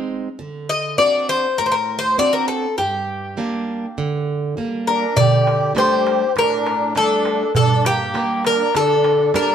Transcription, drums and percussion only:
0, 0, Header, 1, 2, 480
1, 0, Start_track
1, 0, Key_signature, -2, "minor"
1, 0, Tempo, 596421
1, 317, Time_signature, 4, 2, 24, 8
1, 7680, End_track
2, 0, Start_track
2, 0, Title_t, "Darbuka"
2, 4161, Note_on_c, 9, 64, 82
2, 4242, Note_off_c, 9, 64, 0
2, 4287, Note_on_c, 9, 63, 25
2, 4367, Note_off_c, 9, 63, 0
2, 4405, Note_on_c, 9, 63, 62
2, 4485, Note_off_c, 9, 63, 0
2, 4640, Note_on_c, 9, 63, 71
2, 4720, Note_off_c, 9, 63, 0
2, 4882, Note_on_c, 9, 63, 67
2, 4963, Note_off_c, 9, 63, 0
2, 5123, Note_on_c, 9, 63, 69
2, 5204, Note_off_c, 9, 63, 0
2, 5245, Note_on_c, 9, 63, 28
2, 5325, Note_off_c, 9, 63, 0
2, 5364, Note_on_c, 9, 63, 69
2, 5444, Note_off_c, 9, 63, 0
2, 5598, Note_on_c, 9, 63, 63
2, 5679, Note_off_c, 9, 63, 0
2, 5721, Note_on_c, 9, 63, 25
2, 5801, Note_off_c, 9, 63, 0
2, 5837, Note_on_c, 9, 63, 71
2, 5918, Note_off_c, 9, 63, 0
2, 6074, Note_on_c, 9, 64, 79
2, 6155, Note_off_c, 9, 64, 0
2, 6200, Note_on_c, 9, 63, 23
2, 6280, Note_off_c, 9, 63, 0
2, 6317, Note_on_c, 9, 63, 65
2, 6398, Note_off_c, 9, 63, 0
2, 6559, Note_on_c, 9, 63, 72
2, 6639, Note_off_c, 9, 63, 0
2, 6797, Note_on_c, 9, 63, 68
2, 6878, Note_off_c, 9, 63, 0
2, 7038, Note_on_c, 9, 63, 68
2, 7119, Note_off_c, 9, 63, 0
2, 7157, Note_on_c, 9, 63, 25
2, 7238, Note_off_c, 9, 63, 0
2, 7279, Note_on_c, 9, 63, 70
2, 7359, Note_off_c, 9, 63, 0
2, 7519, Note_on_c, 9, 63, 66
2, 7600, Note_off_c, 9, 63, 0
2, 7642, Note_on_c, 9, 63, 21
2, 7680, Note_off_c, 9, 63, 0
2, 7680, End_track
0, 0, End_of_file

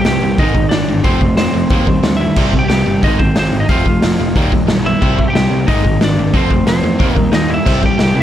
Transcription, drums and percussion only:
0, 0, Header, 1, 2, 480
1, 0, Start_track
1, 0, Tempo, 330761
1, 1506, Time_signature, 4, 2, 24, 8
1, 11929, End_track
2, 0, Start_track
2, 0, Title_t, "Drums"
2, 70, Note_on_c, 9, 46, 61
2, 71, Note_on_c, 9, 38, 102
2, 215, Note_off_c, 9, 46, 0
2, 216, Note_off_c, 9, 38, 0
2, 551, Note_on_c, 9, 46, 62
2, 557, Note_on_c, 9, 36, 118
2, 696, Note_off_c, 9, 46, 0
2, 702, Note_off_c, 9, 36, 0
2, 794, Note_on_c, 9, 36, 84
2, 939, Note_off_c, 9, 36, 0
2, 1035, Note_on_c, 9, 46, 61
2, 1036, Note_on_c, 9, 38, 113
2, 1180, Note_off_c, 9, 46, 0
2, 1181, Note_off_c, 9, 38, 0
2, 1508, Note_on_c, 9, 46, 60
2, 1515, Note_on_c, 9, 36, 115
2, 1653, Note_off_c, 9, 46, 0
2, 1660, Note_off_c, 9, 36, 0
2, 1756, Note_on_c, 9, 36, 89
2, 1901, Note_off_c, 9, 36, 0
2, 1993, Note_on_c, 9, 46, 61
2, 1994, Note_on_c, 9, 38, 109
2, 2138, Note_off_c, 9, 46, 0
2, 2140, Note_off_c, 9, 38, 0
2, 2460, Note_on_c, 9, 46, 58
2, 2474, Note_on_c, 9, 36, 111
2, 2605, Note_off_c, 9, 46, 0
2, 2619, Note_off_c, 9, 36, 0
2, 2714, Note_on_c, 9, 36, 86
2, 2860, Note_off_c, 9, 36, 0
2, 2952, Note_on_c, 9, 46, 58
2, 2953, Note_on_c, 9, 38, 117
2, 3097, Note_off_c, 9, 46, 0
2, 3098, Note_off_c, 9, 38, 0
2, 3427, Note_on_c, 9, 49, 99
2, 3435, Note_on_c, 9, 36, 106
2, 3572, Note_off_c, 9, 49, 0
2, 3580, Note_off_c, 9, 36, 0
2, 3674, Note_on_c, 9, 36, 86
2, 3819, Note_off_c, 9, 36, 0
2, 3912, Note_on_c, 9, 46, 55
2, 3914, Note_on_c, 9, 38, 117
2, 4058, Note_off_c, 9, 46, 0
2, 4059, Note_off_c, 9, 38, 0
2, 4397, Note_on_c, 9, 36, 109
2, 4401, Note_on_c, 9, 46, 57
2, 4542, Note_off_c, 9, 36, 0
2, 4546, Note_off_c, 9, 46, 0
2, 4637, Note_on_c, 9, 36, 90
2, 4782, Note_off_c, 9, 36, 0
2, 4871, Note_on_c, 9, 46, 63
2, 4872, Note_on_c, 9, 38, 113
2, 5016, Note_off_c, 9, 46, 0
2, 5017, Note_off_c, 9, 38, 0
2, 5348, Note_on_c, 9, 46, 59
2, 5357, Note_on_c, 9, 36, 109
2, 5493, Note_off_c, 9, 46, 0
2, 5502, Note_off_c, 9, 36, 0
2, 5599, Note_on_c, 9, 36, 88
2, 5744, Note_off_c, 9, 36, 0
2, 5839, Note_on_c, 9, 46, 60
2, 5840, Note_on_c, 9, 38, 110
2, 5984, Note_off_c, 9, 46, 0
2, 5985, Note_off_c, 9, 38, 0
2, 6323, Note_on_c, 9, 36, 106
2, 6325, Note_on_c, 9, 46, 62
2, 6468, Note_off_c, 9, 36, 0
2, 6470, Note_off_c, 9, 46, 0
2, 6561, Note_on_c, 9, 36, 90
2, 6707, Note_off_c, 9, 36, 0
2, 6797, Note_on_c, 9, 46, 57
2, 6798, Note_on_c, 9, 38, 118
2, 6942, Note_off_c, 9, 46, 0
2, 6943, Note_off_c, 9, 38, 0
2, 7284, Note_on_c, 9, 36, 107
2, 7286, Note_on_c, 9, 57, 93
2, 7430, Note_off_c, 9, 36, 0
2, 7431, Note_off_c, 9, 57, 0
2, 7526, Note_on_c, 9, 36, 89
2, 7671, Note_off_c, 9, 36, 0
2, 7768, Note_on_c, 9, 46, 53
2, 7770, Note_on_c, 9, 38, 107
2, 7914, Note_off_c, 9, 46, 0
2, 7915, Note_off_c, 9, 38, 0
2, 8241, Note_on_c, 9, 46, 60
2, 8244, Note_on_c, 9, 36, 117
2, 8386, Note_off_c, 9, 46, 0
2, 8389, Note_off_c, 9, 36, 0
2, 8484, Note_on_c, 9, 36, 86
2, 8629, Note_off_c, 9, 36, 0
2, 8721, Note_on_c, 9, 46, 57
2, 8723, Note_on_c, 9, 38, 120
2, 8866, Note_off_c, 9, 46, 0
2, 8868, Note_off_c, 9, 38, 0
2, 9197, Note_on_c, 9, 36, 108
2, 9199, Note_on_c, 9, 46, 60
2, 9342, Note_off_c, 9, 36, 0
2, 9344, Note_off_c, 9, 46, 0
2, 9440, Note_on_c, 9, 36, 91
2, 9585, Note_off_c, 9, 36, 0
2, 9676, Note_on_c, 9, 46, 59
2, 9678, Note_on_c, 9, 38, 109
2, 9821, Note_off_c, 9, 46, 0
2, 9823, Note_off_c, 9, 38, 0
2, 10158, Note_on_c, 9, 36, 114
2, 10159, Note_on_c, 9, 46, 60
2, 10304, Note_off_c, 9, 36, 0
2, 10304, Note_off_c, 9, 46, 0
2, 10398, Note_on_c, 9, 36, 88
2, 10543, Note_off_c, 9, 36, 0
2, 10634, Note_on_c, 9, 46, 67
2, 10635, Note_on_c, 9, 38, 120
2, 10779, Note_off_c, 9, 46, 0
2, 10781, Note_off_c, 9, 38, 0
2, 11122, Note_on_c, 9, 36, 113
2, 11123, Note_on_c, 9, 49, 94
2, 11267, Note_off_c, 9, 36, 0
2, 11268, Note_off_c, 9, 49, 0
2, 11362, Note_on_c, 9, 36, 88
2, 11507, Note_off_c, 9, 36, 0
2, 11595, Note_on_c, 9, 46, 56
2, 11596, Note_on_c, 9, 38, 106
2, 11740, Note_off_c, 9, 46, 0
2, 11741, Note_off_c, 9, 38, 0
2, 11929, End_track
0, 0, End_of_file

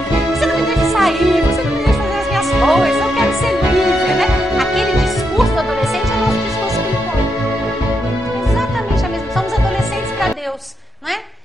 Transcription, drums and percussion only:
0, 0, Header, 1, 2, 480
1, 0, Start_track
1, 0, Key_signature, 4, "minor"
1, 0, Tempo, 881057
1, 1023, Time_signature, 4, 2, 24, 8
1, 5627, End_track
2, 0, Start_track
2, 0, Title_t, "Taiko and cinematic ensemble drums"
2, 57, Note_on_c, 9, 41, 81
2, 111, Note_off_c, 9, 41, 0
2, 415, Note_on_c, 9, 41, 88
2, 470, Note_off_c, 9, 41, 0
2, 779, Note_on_c, 9, 41, 85
2, 833, Note_off_c, 9, 41, 0
2, 895, Note_on_c, 9, 47, 53
2, 949, Note_off_c, 9, 47, 0
2, 1016, Note_on_c, 9, 41, 110
2, 1071, Note_off_c, 9, 41, 0
2, 1258, Note_on_c, 9, 47, 61
2, 1313, Note_off_c, 9, 47, 0
2, 1375, Note_on_c, 9, 41, 83
2, 1430, Note_off_c, 9, 41, 0
2, 1498, Note_on_c, 9, 47, 63
2, 1553, Note_off_c, 9, 47, 0
2, 1856, Note_on_c, 9, 47, 54
2, 1910, Note_off_c, 9, 47, 0
2, 1974, Note_on_c, 9, 41, 77
2, 2029, Note_off_c, 9, 41, 0
2, 2333, Note_on_c, 9, 41, 80
2, 2388, Note_off_c, 9, 41, 0
2, 2693, Note_on_c, 9, 41, 86
2, 2747, Note_off_c, 9, 41, 0
2, 2815, Note_on_c, 9, 47, 48
2, 2869, Note_off_c, 9, 47, 0
2, 2932, Note_on_c, 9, 41, 106
2, 2986, Note_off_c, 9, 41, 0
2, 3173, Note_on_c, 9, 47, 58
2, 3228, Note_off_c, 9, 47, 0
2, 3290, Note_on_c, 9, 41, 80
2, 3345, Note_off_c, 9, 41, 0
2, 3412, Note_on_c, 9, 47, 59
2, 3466, Note_off_c, 9, 47, 0
2, 3772, Note_on_c, 9, 47, 54
2, 3826, Note_off_c, 9, 47, 0
2, 3891, Note_on_c, 9, 41, 74
2, 3945, Note_off_c, 9, 41, 0
2, 4253, Note_on_c, 9, 41, 87
2, 4308, Note_off_c, 9, 41, 0
2, 4610, Note_on_c, 9, 41, 79
2, 4664, Note_off_c, 9, 41, 0
2, 4734, Note_on_c, 9, 47, 51
2, 4789, Note_off_c, 9, 47, 0
2, 4852, Note_on_c, 9, 41, 96
2, 4907, Note_off_c, 9, 41, 0
2, 5096, Note_on_c, 9, 47, 61
2, 5150, Note_off_c, 9, 47, 0
2, 5214, Note_on_c, 9, 41, 81
2, 5268, Note_off_c, 9, 41, 0
2, 5334, Note_on_c, 9, 47, 60
2, 5388, Note_off_c, 9, 47, 0
2, 5627, End_track
0, 0, End_of_file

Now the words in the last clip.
Você não me deixa sair, você não me deixa fazer as minhas coisas, eu quero ser livre, né? Aquele discurso do adolescente é o nosso discurso espiritual. Exatamente a mesma. Somos adolescentes para Deus, não é?